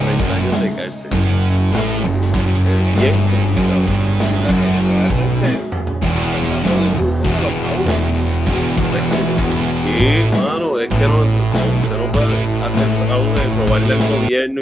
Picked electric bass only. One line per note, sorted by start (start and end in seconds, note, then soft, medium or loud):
0.00 0.16 C#1 loud
0.20 0.49 F#1 loud
1.12 1.69 F#1 loud
1.72 2.01 A1 loud
2.03 2.32 F#1 medium
2.34 2.92 F#1 loud
2.96 3.53 G1 medium
3.57 3.85 F#1 loud
3.87 4.45 G1 medium
4.49 5.06 F#1 loud
5.10 5.38 B1 loud
6.03 6.59 E1 medium
6.63 6.92 F#1 loud
6.94 7.22 E1 medium
7.24 7.82 E1 loud
7.86 8.43 E1 loud
8.47 8.75 E1 loud
8.78 9.35 E1 medium
9.38 9.96 E1 loud
9.99 10.28 A1 loud
10.91 11.49 A1 medium
11.53 11.81 B1 loud
11.83 12.12 A1 medium
12.14 12.72 A1 medium
12.75 13.33 A1 medium
13.37 13.66 A1 loud
13.67 14.25 A1 medium